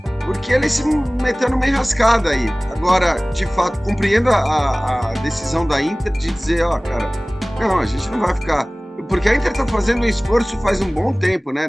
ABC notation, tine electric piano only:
X:1
M:4/4
L:1/8
Q:1/4=106
K:Gm
V:1 name="Tine electric piano"
[G,B,DB]3 [G,B,DB]4- [G,B,DB] | [G,B,DB]3 [G,B,DB]4- [G,B,DB] | [F,A,CA]3 [F,A,CA]4- [F,A,CA] | [F,A,CA]3 [F,A,CA]3 z2 |
[G,B,DB]3 [G,B,DB]4- [G,B,DB] |]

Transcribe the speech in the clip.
porque ele se meteu numa enrascada aí. Agora, de fato, compreendo a, a decisão da Inter de dizer, ó, cara, não, a gente não vai ficar. Porque a Inter está fazendo um esforço faz um bom tempo, né?